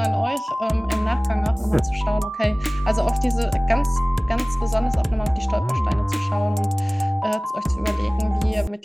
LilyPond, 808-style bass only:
\new Staff \with { instrumentName = "808-style bass" } { \clef bass \time 4/4 \key f \dorian \tempo 4 = 138 g,8 r4 c,4.~ c,16 c,8. | g,,4 r8 g,,2~ g,,8 | f,,4. f,,4.~ f,,16 c,16 f,,8 | c,8. c16. c,16. g,2~ g,8~ |
g,8 r4 c,4.~ c,16 c,8. | }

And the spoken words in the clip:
an euch, ähm, im Nachgang auch nochmal zu schauen, okay, also auf diese ganz, ganz besonders auch nochmal auf die Stolpersteine zu schauen und äh, euch zu überlegen, wie ihr mit